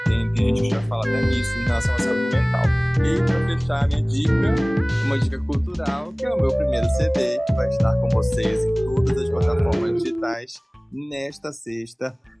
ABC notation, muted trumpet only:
X:1
M:4/4
L:1/16
Q:"Swing 16ths" 1/4=93
K:C
V:1 name="Muted trumpet"
B2 z4 c4 B4 A2 | G2 D F G2 z4 _B A G =B3 | z16 | z16 |]